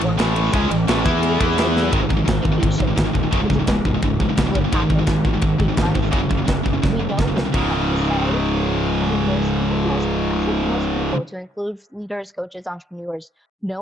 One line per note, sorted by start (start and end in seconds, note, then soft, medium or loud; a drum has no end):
0.01 0.18 A1 medium
0.01 0.15 A2 medium
0.01 0.15 E3 medium
0.01 ride medium
0.18 0.51 A1 loud
0.18 0.52 A2 loud
0.18 0.52 E3 loud
0.18 0.53 A3 loud
0.18 snare loud
0.18 ride loud
0.36 ride medium
0.52 0.70 C#2 loud
0.52 0.70 C#3 medium
0.52 0.70 G#3 loud
0.52 0.70 C#4 loud
0.52 kick loud
0.52 ride loud
0.70 0.87 A1 medium
0.70 0.84 A2 medium
0.70 0.85 E3 medium
0.70 ride medium
0.88 1.05 A1 medium
0.88 1.05 A2 medium
0.88 1.03 E3 medium
0.88 1.04 A3 loud
0.88 snare loud
0.88 ride medium
1.04 1.38 E2 loud
1.04 1.39 E3 medium
1.04 1.39 B3 loud
1.04 1.40 E4 medium
1.04 kick loud
1.04 ride medium
1.23 ride loud
1.40 1.89 E2 medium
1.40 1.92 E3 loud
1.40 1.92 B3 medium
1.40 1.92 E4 loud
1.40 kick loud
1.40 ride medium
1.58 snare loud
1.58 ride loud
1.77 snare medium
1.92 2.03 G#1 medium
1.92 2.00 G#2 medium
1.92 2.00 D#3 medium
1.92 2.00 G#3 loud
1.92 kick loud
1.92 ride bell medium
2.01 2.08 G#2 medium
2.01 2.08 D#3 medium
2.09 2.21 G#1 medium
2.09 2.16 G#2 medium
2.09 2.15 D#3 medium
2.09 kick medium
2.17 2.24 G#2 medium
2.17 2.24 D#3 medium
2.25 2.38 G#1 medium
2.25 2.41 G#2 medium
2.25 2.41 D#3 medium
2.25 kick loud
2.25 snare loud
2.25 ride bell medium
2.42 2.56 G#1 medium
2.42 2.51 G#2 medium
2.42 2.50 D#3 medium
2.42 kick medium
2.52 2.59 G#2 medium
2.52 2.59 D#3 medium
2.60 2.74 G#1 medium
2.60 2.77 G#2 medium
2.60 2.77 D#3 medium
2.60 kick loud
2.60 ride bell medium
2.78 2.91 G#1 medium
2.78 2.87 G#2 medium
2.78 2.86 D#3 medium
2.78 kick medium
2.87 2.95 G#2 medium
2.87 2.95 D#3 medium
2.96 3.08 G#1 medium
2.96 3.04 G#2 medium
2.96 3.03 D#3 medium
2.96 kick loud
2.96 snare loud
2.96 ride bell medium
3.04 3.12 G#2 medium
3.04 3.12 D#3 medium
3.13 3.26 D#1 medium
3.13 3.22 G#2 medium
3.13 3.22 D#3 medium
3.13 kick medium
3.23 3.31 G#2 medium
3.23 3.32 D#3 medium
3.31 3.43 C#1 medium
3.31 3.39 C#2 medium
3.31 3.40 G#2 medium
3.31 3.40 C#3 loud
3.31 kick loud
3.31 ride bell medium
3.41 3.49 C#2 medium
3.41 3.49 G#2 medium
3.50 3.61 C#1 medium
3.50 3.59 C#2 medium
3.50 3.58 G#2 medium
3.50 kick medium
3.59 3.67 C#2 medium
3.59 3.67 G#2 medium
3.67 3.78 C#1 medium
3.67 3.84 C#2 medium
3.67 3.84 G#2 medium
3.67 kick loud
3.67 snare loud
3.67 ride bell medium
3.85 3.96 C#1 medium
3.85 3.93 C#2 medium
3.85 3.93 G#2 medium
3.85 kick medium
3.94 4.02 C#2 medium
3.94 4.02 G#2 medium
4.02 4.24 C#1 medium
4.02 4.19 C#2 medium
4.02 4.19 G#2 medium
4.02 kick loud
4.02 ride bell medium
4.20 4.28 C#2 medium
4.20 4.28 G#2 medium
4.20 kick medium
4.29 4.37 C#2 medium
4.29 4.37 G#2 medium
4.37 4.48 C#1 medium
4.37 4.45 C#2 medium
4.37 4.45 G#2 medium
4.37 kick loud
4.37 snare loud
4.37 ride bell medium
4.46 4.54 C#2 medium
4.46 4.54 G#2 medium
4.55 4.66 G1 medium
4.55 4.63 C#2 medium
4.55 4.63 G#2 medium
4.55 kick medium
4.64 4.72 C#2 medium
4.64 4.71 G#2 medium
4.72 4.83 G#1 medium
4.72 4.80 G#2 medium
4.72 4.80 D#3 loud
4.72 4.80 G#3 loud
4.72 kick loud
4.72 ride bell medium
4.81 4.89 G#2 medium
4.81 4.88 D#3 medium
4.90 5.01 G#1 medium
4.90 4.98 G#2 medium
4.90 4.97 D#3 medium
4.90 kick medium
4.99 5.05 G#2 medium
4.99 5.06 D#3 medium
5.07 5.18 G#1 medium
5.07 5.23 G#2 medium
5.07 5.23 D#3 medium
5.07 kick loud
5.07 snare loud
5.07 ride bell medium
5.25 5.36 G#1 medium
5.25 5.32 G#2 medium
5.25 5.32 D#3 medium
5.25 kick medium
5.33 5.40 G#2 medium
5.33 5.41 D#3 medium
5.41 5.53 G#1 medium
5.41 5.58 G#2 medium
5.41 5.57 D#3 medium
5.41 kick loud
5.41 ride bell medium
5.58 5.71 G#1 medium
5.58 5.67 G#2 medium
5.58 5.67 D#3 medium
5.58 kick medium
5.68 5.76 G#2 medium
5.68 5.77 D#3 medium
5.77 5.88 G#1 medium
5.77 5.84 G#2 medium
5.77 5.84 D#3 medium
5.77 kick loud
5.77 snare loud
5.77 ride bell medium
5.85 5.94 G#2 medium
5.85 5.93 D#3 medium
5.95 6.13 G#1 medium
5.95 6.02 G#2 medium
5.95 6.02 D#3 medium
5.95 kick medium
6.03 6.11 G#2 medium
6.03 6.12 D#3 medium
6.11 6.24 F#1 medium
6.11 6.19 F#2 medium
6.11 6.19 C#3 medium
6.11 6.20 F#3 medium
6.11 kick loud
6.11 ride bell medium
6.20 6.29 F#2 medium
6.20 6.29 C#3 medium
6.30 6.41 F#1 medium
6.30 6.37 F#2 medium
6.30 6.37 C#3 medium
6.30 kick medium
6.38 6.45 F#2 medium
6.38 6.45 C#3 medium
6.46 6.59 F#1 medium
6.46 6.63 F#2 medium
6.46 6.62 C#3 medium
6.46 kick loud
6.46 snare loud
6.46 ride bell medium
6.64 6.76 F#1 medium
6.64 6.72 F#2 medium
6.64 6.72 C#3 medium
6.64 kick medium
6.73 6.81 F#2 medium
6.73 6.81 C#3 medium
6.82 7.05 F#1 medium
6.82 6.98 F#2 medium
6.82 6.99 C#3 medium
6.82 kick loud
6.82 snare medium
7.00 7.08 F#2 medium
7.00 7.08 C#3 medium
7.09 7.16 F#2 medium
7.09 7.17 C#3 medium
7.18 7.29 F#1 medium
7.18 7.27 F#2 medium
7.18 7.27 C#3 medium
7.18 kick medium
7.18 snare medium
7.28 7.35 F#2 medium
7.28 7.35 C#3 medium
7.36 7.46 C2 medium
7.36 7.44 F#2 medium
7.36 7.44 C#3 medium
7.36 snare medium
7.45 7.52 F#2 medium
7.45 7.54 C#3 medium
7.52 11.11 C#1 medium
7.52 11.13 C#2 medium
7.52 11.15 G#2 medium
7.52 11.17 C#3 medium
7.52 kick loud
7.52 crash medium